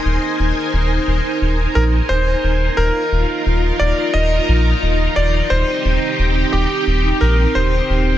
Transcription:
<<
  \new Staff \with { instrumentName = "Electric grand piano" } { \time 4/4 \key bes \mixolydian \tempo 4 = 88 r2 r8 bes'8 c''4 | bes'4 r8 d''8 ees''4. d''8 | c''4. g'4 bes'8 c''4 | }
  \new Staff \with { instrumentName = "String machine" } { \time 4/4 \key bes \mixolydian <ees' bes' c'' aes''>1 | <ees' f' bes'>1 | <c' g'>1 | }
  \new Staff \with { instrumentName = "Analog synth bass" } { \clef bass \time 4/4 \key bes \mixolydian ees,,8 ees,,8 ees,,8 ees,,8 ees,,8 bes,,8 ees,,8 ees,,8 | ees,,8 ees,,8 ees,,8 ees,,8 ees,,8 bes,,8 ees,,8 ees,,8 | ees,,8 ees,,8 ees,,8 ees,,8 ees,,8 bes,,8 ees,,8 ees,,8 | }
>>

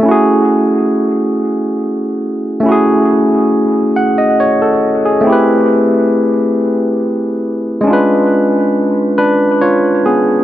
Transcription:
\new Staff \with { instrumentName = "Tine electric piano" } { \time 6/8 \key a \lydian \tempo 4. = 46 << { r2. | r4. fis''16 dis''16 cis''16 a'8 gis'16~ | gis'16 r2 r8. | r4. <d' b'>8 <eis' cis''>8 <b gis'>8 | } \\ { <a cis' e' fis' gis'>2. | <a cis' e' fis' gis'>2. | <a c' e' g' b'>2. | <gis cis' d' eis' b'>2. | } >> }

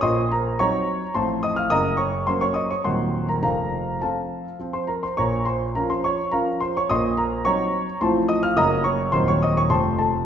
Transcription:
<<
  \new Staff \with { instrumentName = "Grand piano" } { \time 3/4 \key f \phrygian \tempo 4 = 106 <ees'' c''' ees'''>8 <bes' bes''>8 <des'' bes'' des'''>4 <c'' a'' c'''>8 <ees'' ees'''>16 <f'' f'''>16 | <ees'' bes'' ees'''>8 <des'' des'''>8 <c'' c'''>16 <des'' des'''>16 <ees'' ees'''>16 <des'' des'''>16 <c'' ges'' c'''>8. <bes' bes''>16 | <bes' f'' bes''>4 <a' f'' a''>4 r16 <c'' c'''>16 <bes' bes''>16 <c'' c'''>16 | <des'' bes'' des'''>8 <c'' c'''>8 <bes' bes''>16 <c'' c'''>16 <des'' des'''>8 <bes' f'' bes''>8 <c'' c'''>16 <des'' des'''>16 |
<ees'' c''' ees'''>8 <bes' bes''>8 <des'' bes'' des'''>4 <c'' a'' c'''>8 <ees'' ees'''>16 <f'' f'''>16 | <ees'' bes'' ees'''>8 <des'' des'''>8 <c'' c'''>16 <des'' des'''>16 <ees'' ees'''>16 <des'' des'''>16 <c'' a'' c'''>8 <a' a''>8 | }
  \new Staff \with { instrumentName = "Grand piano" } { \clef bass \time 3/4 \key f \phrygian <bes,, bes,>4 <ges c' ees'>4 <a,, a, f c' f'>4 | <ges,, ges,>4 <ges bes des'>4 <ees,, ees, ges c' ees'>4 | <f,, f,>4 <f c' f'>4 <f c' f'>4 | <bes,, bes,>4 <f des' f'>4 <f des' f'>4 |
<bes,, bes,>4 <ges c' ees'>4 <a,, a, f c' f'>4 | <ges,, ges, ges bes des'>4 <ees,, ees, ges c' ees'>4 <f,, f, f a c'>4 | }
>>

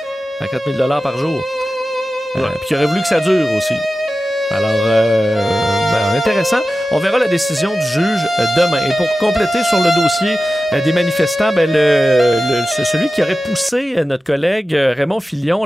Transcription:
\new Staff \with { instrumentName = "Violin" } { \time 6/8 \key des \major \tempo 4. = 45 des''4 c''2 | f''8 ees''4 des''4. | \key f \phrygian <bes' f''>4 c''8 des''4 ees''8 | f''4 ees''8 f''4 ees''8 |
des''4 ees''8 f''8 ees''8 des''8 | }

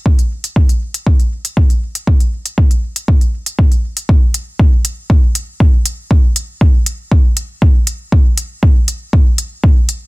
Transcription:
\new DrumStaff \with { instrumentName = "Drums" } \drummode { \time 4/4 \tempo 4 = 119 bd16 hh8 hh16 bd16 hh8 hh16 bd16 hh8 hh16 bd16 hh8 hh16 | bd16 hh8 hh16 bd16 hh8 hh16 bd16 hh8 hh16 bd16 hh8 hh16 | bd8 hh8 bd8 hh8 bd8 hh8 bd8 hh8 | bd8 hh8 bd8 hh8 bd8 hh8 bd8 hh8 |
bd8 hh8 bd8 hh8 bd8 hh8 bd8 hh8 | }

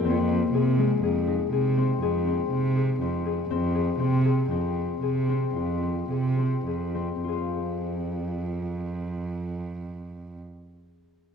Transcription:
<<
  \new Staff \with { instrumentName = "Harp" } { \time 7/4 \key f \minor \tempo 4 = 114 c'4 aes'8 aes8 aes'8 ees'8 aes'8 c'8 aes'8 c'4 aes'8 c'8 aes'8 | c'8 aes'8 c'8 aes'8 c'4 aes'8 c'8 f'8 c'8 aes'8 c'8 aes'8 c'8 | <f' aes' c'' f''>1.~ <f' aes' c'' f''>4 | }
  \new Staff \with { instrumentName = "Cello" } { \clef bass \time 7/4 \key f \minor f,4 c4 f,4 c4 f,4 c4 f,4 | f,4 c4 f,4 c4 f,4 c4 f,4 | f,1.~ f,4 | }
>>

